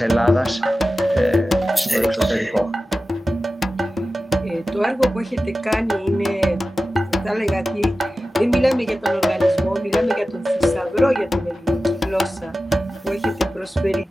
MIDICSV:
0, 0, Header, 1, 5, 480
1, 0, Start_track
1, 0, Key_signature, 5, "major"
1, 0, Tempo, 350263
1, 140, Time_signature, 12, 3, 24, 8
1, 19234, End_track
2, 0, Start_track
2, 0, Title_t, "Balafon"
2, 0, Program_c, 0, 12
2, 897, Note_on_c, 0, 73, 86
2, 1121, Note_on_c, 0, 75, 88
2, 1128, Note_off_c, 0, 73, 0
2, 1338, Note_off_c, 0, 75, 0
2, 1368, Note_on_c, 0, 73, 93
2, 1486, Note_off_c, 0, 73, 0
2, 1503, Note_on_c, 0, 73, 66
2, 1592, Note_off_c, 0, 73, 0
2, 1615, Note_on_c, 0, 71, 90
2, 2083, Note_on_c, 0, 73, 90
2, 2098, Note_off_c, 0, 71, 0
2, 2146, Note_off_c, 0, 73, 0
2, 2215, Note_on_c, 0, 78, 74
2, 2300, Note_on_c, 0, 75, 82
2, 2310, Note_off_c, 0, 78, 0
2, 2787, Note_on_c, 0, 73, 82
2, 2802, Note_off_c, 0, 75, 0
2, 2897, Note_off_c, 0, 73, 0
2, 3009, Note_on_c, 0, 75, 83
2, 4412, Note_off_c, 0, 75, 0
2, 12425, Note_on_c, 0, 73, 76
2, 12662, Note_off_c, 0, 73, 0
2, 12664, Note_on_c, 0, 75, 99
2, 12900, Note_on_c, 0, 73, 102
2, 12901, Note_off_c, 0, 75, 0
2, 13339, Note_off_c, 0, 73, 0
2, 13622, Note_on_c, 0, 71, 92
2, 14339, Note_on_c, 0, 73, 86
2, 14352, Note_off_c, 0, 71, 0
2, 14577, Note_off_c, 0, 73, 0
2, 14579, Note_on_c, 0, 71, 84
2, 16905, Note_off_c, 0, 71, 0
2, 19234, End_track
3, 0, Start_track
3, 0, Title_t, "Bombo"
3, 132, Note_on_c, 9, 37, 28
3, 132, Note_on_c, 9, 43, 86
3, 269, Note_off_c, 9, 37, 0
3, 269, Note_off_c, 9, 43, 0
3, 385, Note_on_c, 9, 37, 31
3, 522, Note_off_c, 9, 37, 0
3, 867, Note_on_c, 9, 37, 81
3, 1004, Note_off_c, 9, 37, 0
3, 1592, Note_on_c, 9, 43, 101
3, 1729, Note_off_c, 9, 43, 0
3, 2318, Note_on_c, 9, 37, 65
3, 2455, Note_off_c, 9, 37, 0
3, 3028, Note_on_c, 9, 43, 81
3, 3165, Note_off_c, 9, 43, 0
3, 3754, Note_on_c, 9, 37, 70
3, 3891, Note_off_c, 9, 37, 0
3, 3991, Note_on_c, 9, 37, 30
3, 4128, Note_off_c, 9, 37, 0
3, 4241, Note_on_c, 9, 37, 26
3, 4378, Note_off_c, 9, 37, 0
3, 4477, Note_on_c, 9, 43, 91
3, 4614, Note_off_c, 9, 43, 0
3, 4723, Note_on_c, 9, 37, 28
3, 4860, Note_off_c, 9, 37, 0
3, 5199, Note_on_c, 9, 37, 66
3, 5336, Note_off_c, 9, 37, 0
3, 5919, Note_on_c, 9, 37, 26
3, 5919, Note_on_c, 9, 43, 83
3, 6056, Note_off_c, 9, 37, 0
3, 6056, Note_off_c, 9, 43, 0
3, 6160, Note_on_c, 9, 37, 26
3, 6298, Note_off_c, 9, 37, 0
3, 6637, Note_on_c, 9, 37, 73
3, 6774, Note_off_c, 9, 37, 0
3, 7366, Note_on_c, 9, 43, 94
3, 7503, Note_off_c, 9, 43, 0
3, 8085, Note_on_c, 9, 37, 72
3, 8222, Note_off_c, 9, 37, 0
3, 8811, Note_on_c, 9, 37, 29
3, 8811, Note_on_c, 9, 43, 90
3, 8948, Note_off_c, 9, 37, 0
3, 8948, Note_off_c, 9, 43, 0
3, 9056, Note_on_c, 9, 37, 29
3, 9193, Note_off_c, 9, 37, 0
3, 9541, Note_on_c, 9, 37, 82
3, 9678, Note_off_c, 9, 37, 0
3, 10249, Note_on_c, 9, 43, 102
3, 10386, Note_off_c, 9, 43, 0
3, 10967, Note_on_c, 9, 37, 82
3, 11104, Note_off_c, 9, 37, 0
3, 11694, Note_on_c, 9, 37, 33
3, 11694, Note_on_c, 9, 43, 92
3, 11831, Note_off_c, 9, 37, 0
3, 11831, Note_off_c, 9, 43, 0
3, 11936, Note_on_c, 9, 37, 32
3, 12073, Note_off_c, 9, 37, 0
3, 12412, Note_on_c, 9, 37, 86
3, 12549, Note_off_c, 9, 37, 0
3, 13135, Note_on_c, 9, 43, 98
3, 13272, Note_off_c, 9, 43, 0
3, 13852, Note_on_c, 9, 37, 77
3, 13989, Note_off_c, 9, 37, 0
3, 14568, Note_on_c, 9, 37, 26
3, 14568, Note_on_c, 9, 43, 88
3, 14705, Note_off_c, 9, 37, 0
3, 14705, Note_off_c, 9, 43, 0
3, 14807, Note_on_c, 9, 37, 30
3, 14944, Note_off_c, 9, 37, 0
3, 15289, Note_on_c, 9, 37, 73
3, 15426, Note_off_c, 9, 37, 0
3, 15768, Note_on_c, 9, 37, 31
3, 15905, Note_off_c, 9, 37, 0
3, 16007, Note_on_c, 9, 37, 30
3, 16007, Note_on_c, 9, 43, 89
3, 16144, Note_off_c, 9, 37, 0
3, 16144, Note_off_c, 9, 43, 0
3, 16719, Note_on_c, 9, 37, 70
3, 16856, Note_off_c, 9, 37, 0
3, 16952, Note_on_c, 9, 37, 32
3, 17089, Note_off_c, 9, 37, 0
3, 17426, Note_on_c, 9, 37, 31
3, 17426, Note_on_c, 9, 43, 95
3, 17563, Note_off_c, 9, 37, 0
3, 17563, Note_off_c, 9, 43, 0
3, 17670, Note_on_c, 9, 37, 31
3, 17807, Note_off_c, 9, 37, 0
3, 18145, Note_on_c, 9, 37, 81
3, 18282, Note_off_c, 9, 37, 0
3, 18854, Note_on_c, 9, 43, 108
3, 18991, Note_off_c, 9, 43, 0
3, 19234, End_track
4, 0, Start_track
4, 0, Title_t, "Djembe"
4, 136, Note_on_c, 9, 62, 70
4, 136, Note_on_c, 9, 64, 64
4, 273, Note_off_c, 9, 62, 0
4, 273, Note_off_c, 9, 64, 0
4, 380, Note_on_c, 9, 64, 107
4, 517, Note_off_c, 9, 64, 0
4, 618, Note_on_c, 9, 63, 64
4, 625, Note_on_c, 9, 62, 80
4, 755, Note_off_c, 9, 63, 0
4, 762, Note_off_c, 9, 62, 0
4, 1109, Note_on_c, 9, 62, 76
4, 1109, Note_on_c, 9, 64, 69
4, 1246, Note_off_c, 9, 62, 0
4, 1246, Note_off_c, 9, 64, 0
4, 1348, Note_on_c, 9, 62, 83
4, 1485, Note_off_c, 9, 62, 0
4, 1832, Note_on_c, 9, 64, 98
4, 1969, Note_off_c, 9, 64, 0
4, 2072, Note_on_c, 9, 62, 77
4, 2080, Note_off_c, 9, 62, 0
4, 2080, Note_on_c, 9, 62, 73
4, 2080, Note_on_c, 9, 63, 77
4, 2080, Note_on_c, 9, 64, 73
4, 2217, Note_off_c, 9, 62, 0
4, 2217, Note_off_c, 9, 63, 0
4, 2217, Note_off_c, 9, 64, 0
4, 2800, Note_on_c, 9, 62, 76
4, 2937, Note_off_c, 9, 62, 0
4, 3037, Note_on_c, 9, 62, 71
4, 3037, Note_on_c, 9, 64, 67
4, 3174, Note_off_c, 9, 62, 0
4, 3174, Note_off_c, 9, 64, 0
4, 3293, Note_on_c, 9, 62, 23
4, 3430, Note_off_c, 9, 62, 0
4, 3529, Note_on_c, 9, 63, 69
4, 3666, Note_off_c, 9, 63, 0
4, 3771, Note_on_c, 9, 62, 23
4, 3908, Note_off_c, 9, 62, 0
4, 4009, Note_on_c, 9, 62, 80
4, 4009, Note_on_c, 9, 64, 69
4, 4146, Note_off_c, 9, 62, 0
4, 4146, Note_off_c, 9, 64, 0
4, 4242, Note_on_c, 9, 63, 79
4, 4379, Note_off_c, 9, 63, 0
4, 4481, Note_on_c, 9, 63, 66
4, 4619, Note_off_c, 9, 63, 0
4, 4965, Note_on_c, 9, 62, 81
4, 4965, Note_on_c, 9, 64, 75
4, 5102, Note_off_c, 9, 62, 0
4, 5102, Note_off_c, 9, 64, 0
4, 5201, Note_on_c, 9, 63, 72
4, 5338, Note_off_c, 9, 63, 0
4, 5438, Note_on_c, 9, 63, 70
4, 5448, Note_on_c, 9, 62, 24
4, 5575, Note_off_c, 9, 63, 0
4, 5585, Note_off_c, 9, 62, 0
4, 5925, Note_on_c, 9, 62, 80
4, 5925, Note_on_c, 9, 64, 73
4, 6062, Note_off_c, 9, 62, 0
4, 6062, Note_off_c, 9, 64, 0
4, 6409, Note_on_c, 9, 63, 73
4, 6547, Note_off_c, 9, 63, 0
4, 6895, Note_on_c, 9, 62, 79
4, 6895, Note_on_c, 9, 64, 76
4, 7032, Note_off_c, 9, 62, 0
4, 7032, Note_off_c, 9, 64, 0
4, 7616, Note_on_c, 9, 62, 22
4, 7753, Note_off_c, 9, 62, 0
4, 7845, Note_on_c, 9, 62, 78
4, 7849, Note_off_c, 9, 62, 0
4, 7849, Note_on_c, 9, 62, 67
4, 7849, Note_on_c, 9, 63, 74
4, 7849, Note_on_c, 9, 64, 78
4, 7986, Note_off_c, 9, 62, 0
4, 7986, Note_off_c, 9, 63, 0
4, 7986, Note_off_c, 9, 64, 0
4, 8088, Note_on_c, 9, 62, 74
4, 8225, Note_off_c, 9, 62, 0
4, 8323, Note_on_c, 9, 64, 69
4, 8337, Note_on_c, 9, 62, 22
4, 8460, Note_off_c, 9, 64, 0
4, 8474, Note_off_c, 9, 62, 0
4, 8569, Note_on_c, 9, 62, 83
4, 8706, Note_off_c, 9, 62, 0
4, 8813, Note_on_c, 9, 62, 72
4, 8813, Note_on_c, 9, 64, 70
4, 8950, Note_off_c, 9, 62, 0
4, 8950, Note_off_c, 9, 64, 0
4, 9051, Note_on_c, 9, 62, 77
4, 9188, Note_off_c, 9, 62, 0
4, 9286, Note_on_c, 9, 62, 69
4, 9293, Note_on_c, 9, 63, 67
4, 9423, Note_off_c, 9, 62, 0
4, 9430, Note_off_c, 9, 63, 0
4, 9532, Note_on_c, 9, 64, 70
4, 9669, Note_off_c, 9, 64, 0
4, 9772, Note_on_c, 9, 62, 85
4, 9779, Note_off_c, 9, 62, 0
4, 9779, Note_on_c, 9, 62, 75
4, 9779, Note_on_c, 9, 64, 73
4, 9916, Note_off_c, 9, 62, 0
4, 9916, Note_off_c, 9, 64, 0
4, 10253, Note_on_c, 9, 62, 70
4, 10390, Note_off_c, 9, 62, 0
4, 10495, Note_on_c, 9, 62, 72
4, 10632, Note_off_c, 9, 62, 0
4, 10738, Note_on_c, 9, 62, 67
4, 10738, Note_on_c, 9, 63, 75
4, 10738, Note_on_c, 9, 64, 70
4, 10742, Note_off_c, 9, 64, 0
4, 10742, Note_on_c, 9, 64, 75
4, 10875, Note_off_c, 9, 62, 0
4, 10875, Note_off_c, 9, 63, 0
4, 10879, Note_off_c, 9, 64, 0
4, 10976, Note_on_c, 9, 62, 80
4, 11113, Note_off_c, 9, 62, 0
4, 11221, Note_on_c, 9, 62, 23
4, 11358, Note_off_c, 9, 62, 0
4, 11452, Note_on_c, 9, 62, 104
4, 11589, Note_off_c, 9, 62, 0
4, 11693, Note_on_c, 9, 63, 74
4, 11694, Note_on_c, 9, 62, 63
4, 11694, Note_on_c, 9, 64, 74
4, 11830, Note_off_c, 9, 63, 0
4, 11831, Note_off_c, 9, 62, 0
4, 11831, Note_off_c, 9, 64, 0
4, 11940, Note_on_c, 9, 62, 80
4, 12077, Note_off_c, 9, 62, 0
4, 12179, Note_on_c, 9, 63, 68
4, 12316, Note_off_c, 9, 63, 0
4, 12415, Note_on_c, 9, 62, 66
4, 12552, Note_off_c, 9, 62, 0
4, 12648, Note_on_c, 9, 62, 114
4, 12661, Note_off_c, 9, 62, 0
4, 12661, Note_on_c, 9, 62, 71
4, 12798, Note_off_c, 9, 62, 0
4, 12888, Note_on_c, 9, 63, 86
4, 13025, Note_off_c, 9, 63, 0
4, 13130, Note_on_c, 9, 62, 71
4, 13267, Note_off_c, 9, 62, 0
4, 13374, Note_on_c, 9, 62, 21
4, 13511, Note_off_c, 9, 62, 0
4, 13606, Note_on_c, 9, 62, 80
4, 13621, Note_off_c, 9, 62, 0
4, 13621, Note_on_c, 9, 62, 68
4, 13621, Note_on_c, 9, 63, 71
4, 13758, Note_off_c, 9, 62, 0
4, 13758, Note_off_c, 9, 63, 0
4, 14090, Note_on_c, 9, 62, 23
4, 14227, Note_off_c, 9, 62, 0
4, 14569, Note_on_c, 9, 63, 107
4, 14570, Note_on_c, 9, 62, 68
4, 14570, Note_on_c, 9, 64, 63
4, 14706, Note_off_c, 9, 63, 0
4, 14707, Note_off_c, 9, 62, 0
4, 14707, Note_off_c, 9, 64, 0
4, 14806, Note_on_c, 9, 62, 22
4, 14943, Note_off_c, 9, 62, 0
4, 15041, Note_on_c, 9, 63, 72
4, 15052, Note_off_c, 9, 63, 0
4, 15052, Note_on_c, 9, 63, 102
4, 15189, Note_off_c, 9, 63, 0
4, 15512, Note_on_c, 9, 62, 68
4, 15512, Note_on_c, 9, 64, 77
4, 15528, Note_on_c, 9, 63, 100
4, 15649, Note_off_c, 9, 62, 0
4, 15649, Note_off_c, 9, 64, 0
4, 15665, Note_off_c, 9, 63, 0
4, 15758, Note_on_c, 9, 62, 19
4, 15895, Note_off_c, 9, 62, 0
4, 15999, Note_on_c, 9, 62, 23
4, 16004, Note_on_c, 9, 63, 88
4, 16136, Note_off_c, 9, 62, 0
4, 16142, Note_off_c, 9, 63, 0
4, 16243, Note_on_c, 9, 63, 95
4, 16380, Note_off_c, 9, 63, 0
4, 16475, Note_on_c, 9, 62, 69
4, 16475, Note_on_c, 9, 63, 72
4, 16475, Note_on_c, 9, 64, 72
4, 16612, Note_off_c, 9, 62, 0
4, 16612, Note_off_c, 9, 63, 0
4, 16612, Note_off_c, 9, 64, 0
4, 16720, Note_on_c, 9, 62, 104
4, 16857, Note_off_c, 9, 62, 0
4, 16947, Note_on_c, 9, 62, 21
4, 17084, Note_off_c, 9, 62, 0
4, 17431, Note_on_c, 9, 62, 79
4, 17431, Note_on_c, 9, 64, 83
4, 17568, Note_off_c, 9, 62, 0
4, 17568, Note_off_c, 9, 64, 0
4, 17905, Note_on_c, 9, 63, 72
4, 18042, Note_off_c, 9, 63, 0
4, 18146, Note_on_c, 9, 63, 81
4, 18283, Note_off_c, 9, 63, 0
4, 18375, Note_on_c, 9, 62, 88
4, 18375, Note_on_c, 9, 64, 82
4, 18512, Note_off_c, 9, 62, 0
4, 18512, Note_off_c, 9, 64, 0
4, 19098, Note_on_c, 9, 62, 22
4, 19101, Note_on_c, 9, 63, 77
4, 19234, Note_off_c, 9, 62, 0
4, 19234, Note_off_c, 9, 63, 0
4, 19234, End_track
5, 0, Start_track
5, 0, Title_t, "Drums"
5, 136, Note_on_c, 9, 64, 80
5, 145, Note_on_c, 9, 56, 68
5, 273, Note_off_c, 9, 64, 0
5, 282, Note_off_c, 9, 56, 0
5, 613, Note_on_c, 9, 63, 80
5, 631, Note_on_c, 9, 56, 46
5, 750, Note_off_c, 9, 63, 0
5, 768, Note_off_c, 9, 56, 0
5, 1099, Note_on_c, 9, 63, 26
5, 1099, Note_on_c, 9, 64, 79
5, 1107, Note_on_c, 9, 56, 52
5, 1236, Note_off_c, 9, 63, 0
5, 1236, Note_off_c, 9, 64, 0
5, 1244, Note_off_c, 9, 56, 0
5, 1585, Note_on_c, 9, 63, 67
5, 1600, Note_on_c, 9, 56, 52
5, 1722, Note_off_c, 9, 63, 0
5, 1737, Note_off_c, 9, 56, 0
5, 1830, Note_on_c, 9, 56, 56
5, 1967, Note_off_c, 9, 56, 0
5, 2065, Note_on_c, 9, 64, 74
5, 2202, Note_off_c, 9, 64, 0
5, 2319, Note_on_c, 9, 56, 51
5, 2456, Note_off_c, 9, 56, 0
5, 2545, Note_on_c, 9, 63, 74
5, 2682, Note_off_c, 9, 63, 0
5, 3028, Note_on_c, 9, 63, 24
5, 3028, Note_on_c, 9, 64, 70
5, 3029, Note_on_c, 9, 56, 64
5, 3165, Note_off_c, 9, 63, 0
5, 3165, Note_off_c, 9, 64, 0
5, 3166, Note_off_c, 9, 56, 0
5, 3506, Note_on_c, 9, 63, 77
5, 3515, Note_on_c, 9, 56, 48
5, 3643, Note_off_c, 9, 63, 0
5, 3652, Note_off_c, 9, 56, 0
5, 3754, Note_on_c, 9, 63, 25
5, 3891, Note_off_c, 9, 63, 0
5, 3995, Note_on_c, 9, 64, 75
5, 3999, Note_on_c, 9, 56, 52
5, 4132, Note_off_c, 9, 64, 0
5, 4136, Note_off_c, 9, 56, 0
5, 4478, Note_on_c, 9, 56, 49
5, 4479, Note_on_c, 9, 63, 72
5, 4616, Note_off_c, 9, 56, 0
5, 4616, Note_off_c, 9, 63, 0
5, 4717, Note_on_c, 9, 56, 56
5, 4854, Note_off_c, 9, 56, 0
5, 4956, Note_on_c, 9, 63, 21
5, 4956, Note_on_c, 9, 64, 68
5, 5093, Note_off_c, 9, 63, 0
5, 5093, Note_off_c, 9, 64, 0
5, 5194, Note_on_c, 9, 63, 21
5, 5196, Note_on_c, 9, 56, 47
5, 5332, Note_off_c, 9, 63, 0
5, 5333, Note_off_c, 9, 56, 0
5, 5435, Note_on_c, 9, 63, 73
5, 5572, Note_off_c, 9, 63, 0
5, 5684, Note_on_c, 9, 56, 50
5, 5821, Note_off_c, 9, 56, 0
5, 5914, Note_on_c, 9, 64, 81
5, 5927, Note_on_c, 9, 56, 64
5, 6051, Note_off_c, 9, 64, 0
5, 6064, Note_off_c, 9, 56, 0
5, 6156, Note_on_c, 9, 63, 27
5, 6293, Note_off_c, 9, 63, 0
5, 6396, Note_on_c, 9, 63, 77
5, 6407, Note_on_c, 9, 56, 42
5, 6533, Note_off_c, 9, 63, 0
5, 6544, Note_off_c, 9, 56, 0
5, 6883, Note_on_c, 9, 63, 27
5, 6883, Note_on_c, 9, 64, 79
5, 6889, Note_on_c, 9, 56, 51
5, 7020, Note_off_c, 9, 63, 0
5, 7020, Note_off_c, 9, 64, 0
5, 7026, Note_off_c, 9, 56, 0
5, 7123, Note_on_c, 9, 63, 25
5, 7260, Note_off_c, 9, 63, 0
5, 7356, Note_on_c, 9, 63, 65
5, 7366, Note_on_c, 9, 56, 49
5, 7493, Note_off_c, 9, 63, 0
5, 7503, Note_off_c, 9, 56, 0
5, 7607, Note_on_c, 9, 56, 53
5, 7744, Note_off_c, 9, 56, 0
5, 7843, Note_on_c, 9, 63, 22
5, 7980, Note_off_c, 9, 63, 0
5, 8096, Note_on_c, 9, 56, 55
5, 8233, Note_off_c, 9, 56, 0
5, 8320, Note_on_c, 9, 63, 74
5, 8457, Note_off_c, 9, 63, 0
5, 8576, Note_on_c, 9, 56, 50
5, 8713, Note_off_c, 9, 56, 0
5, 8804, Note_on_c, 9, 64, 81
5, 8811, Note_on_c, 9, 56, 69
5, 8941, Note_off_c, 9, 64, 0
5, 8948, Note_off_c, 9, 56, 0
5, 9044, Note_on_c, 9, 63, 24
5, 9181, Note_off_c, 9, 63, 0
5, 9286, Note_on_c, 9, 63, 78
5, 9294, Note_on_c, 9, 56, 47
5, 9423, Note_off_c, 9, 63, 0
5, 9431, Note_off_c, 9, 56, 0
5, 9766, Note_on_c, 9, 63, 25
5, 9766, Note_on_c, 9, 64, 74
5, 9777, Note_on_c, 9, 56, 50
5, 9903, Note_off_c, 9, 63, 0
5, 9903, Note_off_c, 9, 64, 0
5, 9914, Note_off_c, 9, 56, 0
5, 10008, Note_on_c, 9, 63, 26
5, 10145, Note_off_c, 9, 63, 0
5, 10249, Note_on_c, 9, 63, 69
5, 10252, Note_on_c, 9, 56, 52
5, 10386, Note_off_c, 9, 63, 0
5, 10389, Note_off_c, 9, 56, 0
5, 10494, Note_on_c, 9, 56, 53
5, 10631, Note_off_c, 9, 56, 0
5, 10727, Note_on_c, 9, 63, 24
5, 10727, Note_on_c, 9, 64, 75
5, 10864, Note_off_c, 9, 63, 0
5, 10864, Note_off_c, 9, 64, 0
5, 10972, Note_on_c, 9, 56, 48
5, 11109, Note_off_c, 9, 56, 0
5, 11199, Note_on_c, 9, 63, 80
5, 11336, Note_off_c, 9, 63, 0
5, 11443, Note_on_c, 9, 56, 50
5, 11580, Note_off_c, 9, 56, 0
5, 11680, Note_on_c, 9, 64, 72
5, 11692, Note_on_c, 9, 56, 67
5, 11817, Note_off_c, 9, 64, 0
5, 11829, Note_off_c, 9, 56, 0
5, 12160, Note_on_c, 9, 63, 76
5, 12167, Note_on_c, 9, 56, 42
5, 12297, Note_off_c, 9, 63, 0
5, 12305, Note_off_c, 9, 56, 0
5, 12645, Note_on_c, 9, 63, 23
5, 12645, Note_on_c, 9, 64, 80
5, 12657, Note_on_c, 9, 56, 51
5, 12782, Note_off_c, 9, 63, 0
5, 12782, Note_off_c, 9, 64, 0
5, 12794, Note_off_c, 9, 56, 0
5, 13128, Note_on_c, 9, 56, 50
5, 13131, Note_on_c, 9, 63, 62
5, 13265, Note_off_c, 9, 56, 0
5, 13268, Note_off_c, 9, 63, 0
5, 13370, Note_on_c, 9, 56, 49
5, 13507, Note_off_c, 9, 56, 0
5, 13606, Note_on_c, 9, 64, 70
5, 13743, Note_off_c, 9, 64, 0
5, 13844, Note_on_c, 9, 56, 53
5, 13981, Note_off_c, 9, 56, 0
5, 14088, Note_on_c, 9, 63, 67
5, 14225, Note_off_c, 9, 63, 0
5, 14326, Note_on_c, 9, 56, 49
5, 14463, Note_off_c, 9, 56, 0
5, 14560, Note_on_c, 9, 64, 69
5, 14570, Note_on_c, 9, 56, 68
5, 14697, Note_off_c, 9, 64, 0
5, 14707, Note_off_c, 9, 56, 0
5, 14808, Note_on_c, 9, 63, 21
5, 14945, Note_off_c, 9, 63, 0
5, 15040, Note_on_c, 9, 56, 46
5, 15040, Note_on_c, 9, 63, 64
5, 15177, Note_off_c, 9, 56, 0
5, 15177, Note_off_c, 9, 63, 0
5, 15519, Note_on_c, 9, 64, 74
5, 15656, Note_off_c, 9, 64, 0
5, 15992, Note_on_c, 9, 63, 67
5, 15994, Note_on_c, 9, 56, 53
5, 16129, Note_off_c, 9, 63, 0
5, 16131, Note_off_c, 9, 56, 0
5, 16236, Note_on_c, 9, 56, 58
5, 16373, Note_off_c, 9, 56, 0
5, 16467, Note_on_c, 9, 64, 40
5, 16604, Note_off_c, 9, 64, 0
5, 16706, Note_on_c, 9, 64, 44
5, 16717, Note_on_c, 9, 56, 53
5, 16843, Note_off_c, 9, 64, 0
5, 16854, Note_off_c, 9, 56, 0
5, 16945, Note_on_c, 9, 63, 52
5, 17082, Note_off_c, 9, 63, 0
5, 17180, Note_on_c, 9, 63, 61
5, 17192, Note_on_c, 9, 56, 55
5, 17317, Note_off_c, 9, 63, 0
5, 17329, Note_off_c, 9, 56, 0
5, 17421, Note_on_c, 9, 64, 65
5, 17433, Note_on_c, 9, 56, 80
5, 17558, Note_off_c, 9, 64, 0
5, 17570, Note_off_c, 9, 56, 0
5, 17660, Note_on_c, 9, 63, 22
5, 17797, Note_off_c, 9, 63, 0
5, 17898, Note_on_c, 9, 63, 66
5, 17910, Note_on_c, 9, 56, 55
5, 18035, Note_off_c, 9, 63, 0
5, 18047, Note_off_c, 9, 56, 0
5, 18375, Note_on_c, 9, 63, 24
5, 18375, Note_on_c, 9, 64, 68
5, 18384, Note_on_c, 9, 56, 57
5, 18512, Note_off_c, 9, 63, 0
5, 18512, Note_off_c, 9, 64, 0
5, 18521, Note_off_c, 9, 56, 0
5, 18624, Note_on_c, 9, 63, 22
5, 18761, Note_off_c, 9, 63, 0
5, 18856, Note_on_c, 9, 63, 62
5, 18870, Note_on_c, 9, 56, 59
5, 18993, Note_off_c, 9, 63, 0
5, 19007, Note_off_c, 9, 56, 0
5, 19100, Note_on_c, 9, 56, 63
5, 19234, Note_off_c, 9, 56, 0
5, 19234, End_track
0, 0, End_of_file